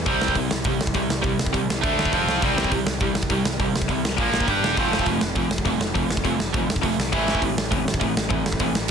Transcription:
0.06 C2 C3 G3 C4, kick, open hi-hat
0.21 C2, snare
0.28 kick
0.35 C2 C3 G3, kick, open hi-hat
0.51 C2, snare
0.64 C2 C3 G3, kick, open hi-hat
0.81 C2, snare
0.87 kick
0.94 C2 C3 G3, kick, open hi-hat
1.10 C2, snare
1.22 C2 C3 G3, kick, open hi-hat
1.39 C2, snare
1.46 kick
1.53 C2 C3 G3, kick, open hi-hat
1.69 C2, snare
1.83 D2 D3 A3 D4, kick, open hi-hat
1.98 D2, snare
2.05 kick
2.13 F1 F3 C4 F4, kick, open hi-hat
2.27 C2, snare
2.42 C2 C3 G3 C4, kick, open hi-hat
2.58 C2, snare
2.64 kick
2.71 C2 C3 G3, kick, open hi-hat
2.85 C2, snare
3.00 C2 C3 G3, kick, open hi-hat
3.14 C2, snare
3.23 kick
3.30 C2 C3 G3, kick, open hi-hat
3.44 C2, snare
3.59 C2 C3 G3, kick, open hi-hat
3.73 C2, snare
3.82 kick
3.88 C2 C3 G3, kick, open hi-hat
4.03 C2, snare
4.16 A#1 A#2 F3 A#3, kick, open hi-hat
4.31 A#1, snare
4.40 kick
4.47 G1 G3 D4 G4, kick, open hi-hat
4.63 E1, snare
4.77 F1 F3 A3 C4 F4, kick, open hi-hat
4.92 F1, snare
4.99 kick
5.06 F1 F3 A3 C4, kick, open hi-hat
5.21 F1, snare
5.35 F1 F3 A3 C4, kick, open hi-hat
5.49 F1, snare
5.58 kick
5.65 F1 F3 A3 C4, kick, open hi-hat
5.78 F1, snare
5.94 F1 F3 A3 C4, kick, open hi-hat
6.10 F1, snare
6.17 kick
6.24 F1 F3 A3 C4, kick, open hi-hat
6.39 F1, snare
6.54 F1 F3 A3 C4, kick, open hi-hat
6.67 F1, snare
6.76 kick
6.82 F1 F3 A3 C4, kick, open hi-hat
6.98 C2, snare
7.12 A1 A2 E3 A3 C4 E4, kick, open hi-hat
7.27 A1, snare
7.35 kick
7.40 A1 A2 E3 A3 C4, kick, open hi-hat
7.56 A1, snare
7.71 A1 A2 E3 A3 C4, kick, open hi-hat
7.85 A1, snare
7.94 kick
8.00 A1 A2 E3 A3 C4, kick, open hi-hat
8.15 A1, snare
8.29 A1 A2 E3 A3 C4, kick, open hi-hat
8.46 A1, snare
8.53 kick
8.60 A1 A2 E3 A3 C4, kick, open hi-hat
8.75 A1, snare

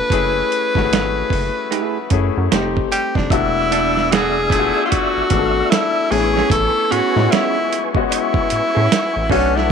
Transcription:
Already playing: A#2 D4 F4 A4 B4
0.10 F#1 A3 C#4 E4 G#4, kick, closed hi-hat
0.52 closed hi-hat
0.75 G#1 A3 C#4 E4 F#4, kick, snare
0.84 G#4
0.92 G#1, snare, closed hi-hat
1.30 F#1, kick, open hi-hat
1.71 G#3 E4 G#4, closed hi-hat
1.82 A3
2.10 F#2 A3 C#4 E4 G#4, kick, closed hi-hat
2.37 F#2
2.52 F1 A3 C4 D#4 G4, snare, closed hi-hat
2.77 kick
2.92 G4, closed hi-hat
3.15 F1 D4, kick, snare
3.30 E1 A3 B3 D4 E4 F#4 D5 E5 E6, kick, closed hi-hat
3.71 A3 B3 D4 A4, closed hi-hat
3.97 snare
4.11 B3 D4 F#4 G#4 A4, snare, closed hi-hat
4.50 A3 B3 D4 E4 F4, kick, closed hi-hat
4.59 F#4
4.86 F4
4.91 F#4, kick, closed hi-hat
5.17 G#1
5.30 G#1 A3 B3 D4 G#4, kick, closed hi-hat
5.39 A4
5.70 E4, snare, closed hi-hat
6.10 A1 A3 B3 C#4 D4 G#4 B4 G#5 C#6, open hi-hat
6.19 E4
6.36 B3 C#4 G#4, snare
6.50 A1 A4, kick, closed hi-hat
6.91 A2 B3 C#4 F#4 G#4, closed hi-hat
7.15 A2 G#3 B3 C#4 F4, snare
7.24 F#4
7.30 B3 C#4 E4 G#4, snare, closed hi-hat
7.73 closed hi-hat
7.95 G#3 B3 C#4 F#4, kick
8.10 E4, closed hi-hat
8.34 kick
8.50 A2, closed hi-hat
8.75 A2 B3 C#4 G#4
8.92 snare, closed hi-hat
9.16 A1
9.30 B1 A3 C#4 D4 F#4 A4 B4 C#5 F#5 A5, kick, open hi-hat
9.57 E4, snare

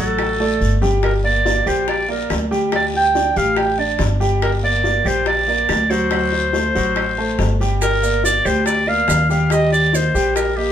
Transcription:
Already playing: A1 F#3 F#4 F#5
0.00 A4
0.19 high bongo, long guiro, claves
0.40 A3 A4 D5, high bongo
0.60 G1, short guiro
0.81 G3 G4 G5, low bongo, short guiro
1.03 A#4, high bongo, long guiro, claves
1.24 A#3 A#4 D5
1.45 A#3 A#4 D5, high bongo, short guiro
1.66 A#1 G3 G4 C5 G5, high bongo, short guiro, claves
1.88 D5, high bongo, long guiro
2.08 A#3 A#4 D5, high bongo
2.30 D2, high bongo, low bongo, short guiro, claves
2.51 G3 G4 G5, high bongo, short guiro
2.72 G3 G4 D5 G5, high bongo, long guiro, claves
2.94 G5, high bongo
3.15 D4 D5, high bongo, short guiro
3.36 A1 G3 G4 F5 G5, high bongo, short guiro
3.56 G5, high bongo, long guiro, claves
3.78 D4 D5
3.99 G1, high bongo, low bongo, short guiro
4.20 G3 G4 G5, high bongo, short guiro
4.42 A#4, high bongo, long guiro, claves
4.63 A#3 A#4 D5
4.84 A#3 A#4 D5, high bongo, short guiro
5.05 A#1 G3 G4 C5 G5, high bongo, short guiro, claves
5.26 D5, high bongo, long guiro
5.48 A#3 A#4 D5, high bongo
5.69 D2, high bongo, low bongo, short guiro, claves
5.90 F#3 F#4 C5 F#5, high bongo, short guiro
6.11 F#3 F#4 F#5, high bongo, long guiro, claves
6.32 high bongo
6.53 A3 A4 C5, high bongo, short guiro
6.75 A1 F#3 F#4 F#5, high bongo, short guiro
6.96 high bongo, long guiro, claves
7.18 A3 A4 C5
7.39 G1, high bongo, low bongo, short guiro
7.60 G3 G4 G5, high bongo, short guiro
7.81 A#4, high bongo, long guiro, claves, maracas
8.03 A#3 A#4 D5, maracas
8.24 A#3 A#4 D5, high bongo, short guiro, maracas
8.45 D2 G3 G4 C5 G5, high bongo, short guiro, claves, maracas
8.66 D5, high bongo, long guiro, maracas
8.87 A#3 A#4 D5 F5, high bongo
9.08 D#2, high bongo, low bongo, short guiro, claves, maracas
9.29 G3 G4 F5 G5, high bongo, short guiro, maracas
9.50 G3 G4 D#5 G5, high bongo, long guiro, claves, maracas
9.72 D5, high bongo, maracas
9.93 A#3 A#4 C5 D#5, high bongo, short guiro, maracas
10.14 A#1 G3 G4 G5, high bongo, short guiro, maracas
10.35 A#4, high bongo, long guiro, claves, maracas
10.56 A#3 G4 A#4 D#5

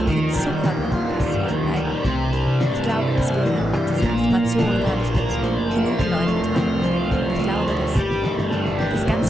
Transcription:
Already playing: C2 G2 F4
0.07 D#2 D#3 F3 G3 D#4, kick, closed hi-hat, high conga, low conga
0.35 G3, kick, snare, closed hi-hat, low conga
0.49 D#3
0.53 G4
0.63 A#3, snare, closed hi-hat
0.77 D#2, high conga
0.91 F4, kick, closed hi-hat, low conga
1.19 G3, kick, snare, closed hi-hat
1.24 G4
1.34 G2
1.47 D#2 D#3, closed hi-hat, high conga, low conga
1.62 D2
1.75 G3, closed hi-hat
1.91 low conga
2.02 C2 C3 E3 C4 D4, kick, closed hi-hat, high conga
2.06 G2
2.32 G3, closed hi-hat
2.46 C3
2.61 D4, snare, closed hi-hat
2.74 G2, high conga, low conga
2.88 E4 E5, closed hi-hat, low conga
3.02 D5
3.15 G3 C5, kick, closed hi-hat
3.31 low conga
3.43 E3 A#4, closed hi-hat, high conga
3.58 A1 A4, low conga
3.73 G2 G3 G4, snare, closed hi-hat
3.87 low conga
3.98 A#2 F3 A#3 D4 F4
4.02 A#1, kick, closed hi-hat, high conga
4.14 E4
4.30 A#3 D4, kick, closed hi-hat, low conga
4.44 A#2 E4
4.58 D4 F4, snare, closed hi-hat
4.71 A#1 G4, high conga, low conga
4.85 F4 A4, kick, closed hi-hat, low conga
5.01 A#4
5.15 F3 A#3 D4, kick, closed hi-hat
5.29 D2, low conga
5.42 A#1 F3 C5, closed hi-hat, high conga
5.57 F#1 D5, low conga
5.70 A#3 E5, closed hi-hat
5.85 low conga
5.98 F1 F3 C4 A4 F5, kick, closed hi-hat, high conga
6.26 A3 A4, closed hi-hat, low conga
6.40 F2 A#4
6.54 C4, snare, closed hi-hat
6.68 C2, high conga, low conga
6.82 F4 C5, closed hi-hat, low conga
6.96 D5
7.11 A3 C5, kick, closed hi-hat
7.24 low conga
7.38 F3 A3 C4, snare, closed hi-hat, high conga
7.53 D2
7.67 D2 A3, closed hi-hat
7.82 low conga
7.94 G1 G3 A3 D4, kick, snare, high conga
8.09 snare, low conga
8.23 A3, snare, low conga
8.37 G2, snare
8.51 D4, snare
8.65 G1, snare, high conga, low conga
8.79 G4 A4, snare, low conga
8.91 A#4, snare
9.05 A3 C5, kick, snare
9.21 A1, snare, low conga

